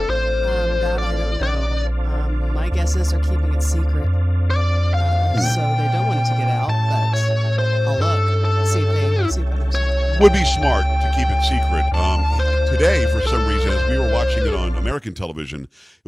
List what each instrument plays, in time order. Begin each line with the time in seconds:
Already playing: tonewheel organ A3 C4 D4 F4
0.08 sub bass A1, lead electric guitar C5
0.98 lead electric guitar D5
1.39 sub bass A#1, tonewheel organ C#3 D#4 F#4 A#4, lead electric guitar D5
1.84 tonewheel organ C4 D4 F4 A4
2.72 sub bass D2
4.04 sub bass F2
4.50 lead electric guitar D5
4.94 lead electric guitar F5
5.35 sub bass A#2, lead electric guitar G5
6.67 sub bass A2, tonewheel organ C#4 E4 G4 A4, lead electric guitar A5
7.13 lead electric guitar C#5
7.59 lead electric guitar C5
7.98 sub bass G2, lead electric guitar A4
8.45 lead electric guitar A4
9.30 sub bass C2
9.75 lead electric guitar C#5
10.21 lead electric guitar G5
10.61 sub bass C#2, lead electric guitar G5
11.91 sub bass D2, tonewheel organ D4 F4 A4 C5, lead electric guitar A5
12.40 lead electric guitar C5
12.83 lead electric guitar C5
13.23 sub bass C2
13.27 lead electric guitar A4
13.70 lead electric guitar C5
14.55 sub bass A#1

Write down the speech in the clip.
Um, that I don't know. Um, my guess is they're keeping it secret, uh, hmm. so they don't want it to get out. But I'll look, see if they see if I know something. Would be smart to keep it secret. Um, he, today, for some reason, as we were watching it on American television, it